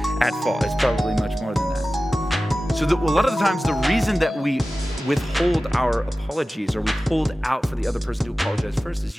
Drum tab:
CC |------------------------------------------------|------------------------------------------------|------------------------------------------------|x-----------------------------------------------|
HH |x-----o-----x-----x-----x-----x-----x-----x-----|x-----o-----x-----x-----x-----x-----x-----x-----|x-----o-----x-----x-----x-----x-x-x-------------|x-----o-----x-----x-----x-----x-----x-----x-----|
CP |------------------------x-----------------------|------------------------x-----------------------|------------------------x-----------------------|------------------------x-----------------------|
SD |------------------------------------------------|------------------------------------------------|---r--------r-----------------------------------|------------------------------------------------|
BD |------------------o-----------o-----o-----------|o-----------------o-----------o-----o-----------|------------------o-----------o-----------------|o-----------------o-----------o-----o-----------|

CC |------------------------------------------------|------------------------------------------------|
HH |x-----o-----x-----x-----x-----x-----x-----x-----|x-----o-----x-----x-----x-----x-----x-----x-----|
CP |------------------------x-----------------------|------------------------x-----------------------|
SD |------------------------------------------------|------------------------------------------------|
BD |------------------o-----------o-----o-----------|o-----------------o-----------o-----o-----------|